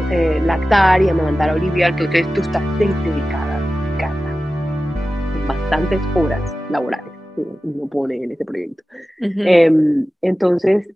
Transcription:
0.00 0.75 C2 medium
0.00 0.73 G3 medium
0.00 0.74 C4 medium
0.00 4.91 E4 medium
0.00 0.74 C5 medium
0.00 0.75 F#5 medium
0.77 4.92 D2 medium
0.77 4.91 A3 medium
0.77 4.91 D4 medium
0.77 4.91 F#4 medium
0.77 4.91 D5 medium
4.95 6.48 G1 medium
4.95 7.93 G3 medium
4.95 7.93 B3 medium
4.95 7.93 D4 medium
4.95 7.93 B4 medium
4.95 7.93 D5 medium

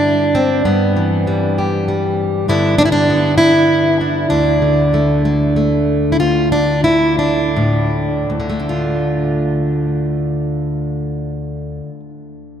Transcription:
0.00 0.65 G2 medium
0.00 0.65 D3 medium
0.00 0.66 D4 loud
0.35 0.65 C4 medium
0.65 2.45 G2 medium
0.65 1.95 B3 medium
0.97 2.45 E3 medium
1.27 1.87 G3 soft
1.58 2.45 G4 soft
1.88 2.49 G3 soft
2.48 4.27 G2 medium
2.48 2.77 D3 medium
2.48 3.09 B3 soft
2.48 2.78 D4 medium
2.48 2.78 E4 loud
2.78 4.61 D3 medium
2.78 2.85 D4 loud
2.85 2.92 E4 medium
2.92 3.37 D4 loud
3.10 4.27 B3 soft
3.38 4.29 E4 loud
4.01 4.30 D4 soft
4.30 6.19 D2 medium
4.30 6.12 D4 medium
4.62 6.86 D3 medium
4.94 5.24 A3 medium
5.25 5.55 A3 soft
5.56 6.17 A3 soft
6.12 6.19 E4 medium
6.20 8.29 D2 medium
6.20 6.52 F4 loud
6.52 6.84 D4 medium
6.84 8.38 D3 medium
6.84 7.18 E4 medium
7.19 8.28 D4 medium
7.56 8.30 A2 medium
8.30 11.80 D2 medium
8.40 11.90 D3 soft
8.50 12.00 A3 medium
8.60 12.10 D4 medium
8.69 11.83 F4 medium

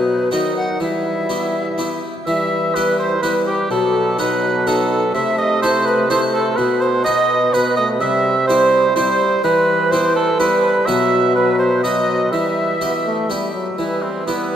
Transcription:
0.00 0.28 B2 soft
0.00 0.31 B2 medium
0.00 0.30 F#3 medium
0.00 0.31 D#4 medium
0.00 0.32 B4 medium
0.31 0.77 D#3 soft
0.31 0.82 D#3 medium
0.31 0.82 F#3 medium
0.31 0.67 B3 soft
0.31 0.82 D#4 medium
0.31 0.67 D#4 soft
0.31 0.67 F#4 soft
0.31 0.56 D#5 medium
0.57 0.80 F#5 medium
0.80 1.98 E3 soft
0.80 2.03 E3 medium
0.80 2.02 G3 medium
0.80 2.02 E4 medium
0.80 2.01 E5 medium
1.29 1.64 B3 soft
1.29 1.65 E4 soft
1.29 1.65 G4 soft
1.78 2.13 B3 soft
1.78 2.13 E4 soft
1.78 2.14 G4 soft
2.26 3.66 E3 medium
2.26 3.67 E3 medium
2.26 2.72 G3 medium
2.26 2.76 E5 loud
2.26 2.72 E5 medium
2.75 3.22 G3 medium
2.75 3.10 B3 medium
2.75 3.10 E4 medium
2.75 3.10 G4 medium
2.75 2.98 B4 medium
2.75 2.99 B4 loud
2.99 3.22 C5 medium
2.99 3.21 C5 medium
3.22 3.72 G3 medium
3.22 3.57 B3 medium
3.22 3.58 E4 medium
3.22 3.58 G4 medium
3.22 3.33 B4 loud
3.22 3.46 B4 medium
3.47 3.70 G4 medium
3.70 5.12 B2 medium
3.70 5.11 B2 medium
3.70 4.18 F#3 medium
3.70 4.18 A4 medium
3.70 4.19 A4 medium
4.18 5.16 F#3 medium
4.18 4.53 B3 medium
4.18 4.53 D#4 medium
4.18 4.54 F#4 medium
4.18 4.69 B4 loud
4.18 4.69 B4 medium
4.67 5.01 B3 medium
4.67 5.01 D#4 medium
4.67 5.02 F#4 medium
4.67 5.14 A4 medium
4.67 5.13 A4 loud
5.14 6.55 C3 medium
5.14 6.54 C3 medium
5.14 5.61 A3 medium
5.14 5.38 E5 loud
5.14 5.40 E5 medium
5.38 5.61 D#5 loud
5.38 5.62 D#5 loud
5.61 6.08 A3 medium
5.61 5.97 A3 medium
5.61 5.97 E4 medium
5.61 5.97 A4 medium
5.61 5.87 C5 loud
5.61 5.70 C5 medium
5.85 6.10 B4 loud
5.85 6.10 B4 medium
6.09 6.60 A3 medium
6.09 6.45 A3 medium
6.09 6.45 E4 medium
6.09 6.45 A4 medium
6.09 6.21 C5 loud
6.09 6.34 C5 medium
6.34 6.58 A4 loud
6.34 6.56 A4 medium
6.56 8.02 B2 medium
6.56 7.98 B2 medium
6.56 7.05 B3 medium
6.56 6.82 B4 loud
6.56 6.63 B4 medium
6.80 7.04 C5 loud
6.80 6.88 C5 medium
7.04 7.53 B3 medium
7.04 7.40 F#4 medium
7.04 7.41 B4 medium
7.04 7.52 D#5 loud
7.04 7.55 D#5 loud
7.53 7.80 B3 medium
7.53 7.88 F#4 medium
7.53 7.76 B4 medium
7.53 7.76 B4 loud
7.53 7.89 B4 medium
7.77 8.00 A3 medium
7.77 7.83 D#5 loud
7.77 7.88 D#5 loud
8.00 9.16 C3 medium
8.00 9.12 C3 medium
8.00 8.34 G3 medium
8.00 8.47 E5 loud
8.47 8.95 G3 medium
8.47 8.84 C4 medium
8.47 8.84 E4 medium
8.47 8.84 G4 medium
8.47 8.95 C5 loud
8.95 9.43 G3 medium
8.95 9.31 C4 medium
8.95 9.31 E4 medium
8.95 9.31 G4 medium
8.95 9.22 C5 loud
8.95 9.43 C5 loud
9.43 10.84 E3 medium
9.43 10.84 E3 loud
9.43 10.11 G3 medium
9.43 9.93 B4 loud
9.91 10.27 B3 medium
9.91 10.27 E4 medium
9.91 10.28 G4 medium
9.91 10.16 C5 medium
9.91 10.15 C5 loud
10.16 10.39 A4 loud
10.16 10.40 A4 loud
10.39 10.89 G3 medium
10.39 10.74 B3 medium
10.39 10.74 E4 medium
10.39 10.75 G4 medium
10.39 10.87 B4 medium
10.39 10.88 B4 loud
10.86 12.28 B2 medium
10.86 12.34 B2 medium
10.86 11.35 F#3 medium
10.86 11.32 B3 medium
10.86 11.32 F#4 medium
10.86 11.32 B4 medium
10.86 11.35 E5 loud
10.86 11.34 E5 loud
11.35 11.83 F#3 medium
11.35 11.58 B4 loud
11.35 11.59 B4 medium
11.59 11.83 C5 medium
11.83 12.33 F#3 medium
11.83 12.19 B3 medium
11.83 12.19 F#4 medium
11.83 12.20 B4 medium
11.83 12.31 D#5 loud
11.83 12.34 D#5 medium
12.32 13.54 E3 medium
12.32 13.51 E3 medium
12.32 12.76 G3 medium
12.32 13.52 E5 loud
12.32 13.55 E5 medium
12.81 13.16 B3 medium
12.81 12.93 B3 medium
12.81 13.16 G4 medium
12.81 13.17 B4 medium
13.05 13.32 A3 medium
13.30 13.54 G3 medium
13.30 13.65 B3 medium
13.30 13.65 G4 soft
13.30 13.66 B4 medium
13.54 13.78 F#3 medium
13.78 14.55 E3 soft
13.78 14.55 E3 medium
13.78 14.23 G3 medium
13.78 14.04 E4 medium
13.78 14.24 B4 medium
14.02 14.26 C4 medium
14.26 14.55 G3 medium
14.26 14.55 B3 medium
14.26 14.55 B3 soft
14.26 14.55 E4 soft
14.26 14.55 G4 soft
14.26 14.55 B4 medium

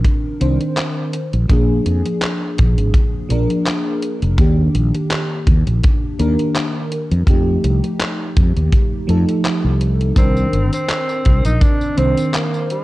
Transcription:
0.00 0.37 D#3 medium
0.00 0.37 C4 medium
0.00 0.38 D4 medium
0.00 0.38 A#4 medium
0.05 kick loud
0.05 closed hi-hat medium
0.40 0.57 C2 medium
0.40 1.11 D#3 medium
0.40 1.11 C4 medium
0.40 1.12 D4 medium
0.40 1.12 C5 loud
0.40 closed hi-hat medium
0.61 closed hi-hat medium
0.77 clap loud
0.77 closed hi-hat medium
1.13 closed hi-hat medium
1.33 1.46 A#1 loud
1.33 closed hi-hat medium
1.48 1.79 A#1 loud
1.48 3.26 F3 medium
1.48 3.26 A#3 medium
1.48 3.27 D4 medium
1.48 3.27 G#4 loud
1.48 kick loud
1.48 closed hi-hat medium
1.86 2.01 F2 medium
1.86 closed hi-hat medium
2.05 closed hi-hat medium
2.22 clap loud
2.22 closed hi-hat medium
2.58 2.74 A#1 medium
2.58 kick loud
2.58 closed hi-hat medium
2.78 2.91 G#1 medium
2.78 closed hi-hat medium
2.94 kick loud
2.94 closed hi-hat medium
3.29 3.46 A#1 medium
3.29 4.34 F3 loud
3.29 4.35 A#3 medium
3.29 4.35 D4 medium
3.29 4.36 A#4 loud
3.29 closed hi-hat medium
3.50 closed hi-hat medium
3.66 clap loud
3.66 closed hi-hat medium
4.03 closed hi-hat medium
4.22 4.35 F1 medium
4.22 closed hi-hat medium
4.37 4.68 D#2 medium
4.37 6.15 D#3 medium
4.37 6.15 A#3 medium
4.37 6.16 D4 medium
4.37 6.16 G4 medium
4.37 kick loud
4.37 closed hi-hat medium
4.75 4.90 A#1 medium
4.75 closed hi-hat medium
4.95 closed hi-hat medium
5.11 clap loud
5.11 closed hi-hat medium
5.47 5.63 D#2 medium
5.47 kick loud
5.47 closed hi-hat medium
5.67 5.80 A#1 medium
5.67 closed hi-hat medium
5.83 kick loud
5.83 closed hi-hat medium
6.19 6.35 D#2 medium
6.19 6.90 D#3 loud
6.19 6.90 A#3 medium
6.19 6.90 D4 medium
6.19 6.90 A#4 loud
6.19 closed hi-hat medium
6.39 closed hi-hat medium
6.56 clap loud
6.56 closed hi-hat medium
6.92 closed hi-hat medium
7.11 7.24 F2 loud
7.11 closed hi-hat medium
7.27 7.56 F2 loud
7.27 9.04 F3 medium
7.27 9.05 A3 medium
7.27 9.05 D#4 medium
7.27 9.06 G4 loud
7.27 kick loud
7.27 closed hi-hat medium
7.64 7.79 C2 medium
7.64 closed hi-hat medium
7.84 closed hi-hat soft
8.00 clap loud
8.00 closed hi-hat medium
8.36 8.52 F2 medium
8.36 kick loud
8.36 closed hi-hat medium
8.56 8.69 D#2 medium
8.56 closed hi-hat soft
8.72 kick loud
8.72 closed hi-hat medium
9.07 9.24 F2 medium
9.07 10.12 F3 medium
9.07 10.13 A3 medium
9.07 10.13 D#4 medium
9.07 10.14 A4 loud
9.07 closed hi-hat medium
9.29 closed hi-hat medium
9.45 clap loud
9.45 closed hi-hat medium
9.64 10.11 C2 medium
9.81 closed hi-hat medium
10.01 closed hi-hat medium
10.16 10.46 C2 loud
10.16 11.93 D#3 medium
10.16 11.94 C4 medium
10.16 10.69 C4 loud
10.16 11.94 D4 medium
10.16 11.95 A#4 medium
10.16 kick loud
10.16 closed hi-hat medium
10.16 tambourine soft
10.37 tambourine soft
10.53 10.69 G1 medium
10.53 closed hi-hat medium
10.73 11.42 C4 loud
10.73 closed hi-hat medium
10.73 tambourine medium
10.89 clap loud
10.89 closed hi-hat medium
10.89 tambourine soft
11.09 tambourine soft
11.25 11.41 C2 medium
11.25 kick loud
11.25 closed hi-hat medium
11.45 11.58 A#1 medium
11.45 11.64 D#4 loud
11.45 closed hi-hat soft
11.45 tambourine medium
11.62 12.00 D4 loud
11.62 kick loud
11.62 closed hi-hat medium
11.62 tambourine soft
11.81 tambourine soft
11.97 12.13 C2 medium
11.97 12.68 D#3 medium
11.97 12.68 C4 medium
11.97 12.36 C4 loud
11.97 12.68 D4 medium
11.97 12.69 C5 loud
11.97 closed hi-hat medium
12.18 closed hi-hat soft
12.18 tambourine medium
12.34 12.70 A#3 medium
12.34 clap loud
12.34 closed hi-hat medium
12.34 tambourine soft
12.54 tambourine soft
12.70 12.84 G#3 medium
12.70 closed hi-hat medium

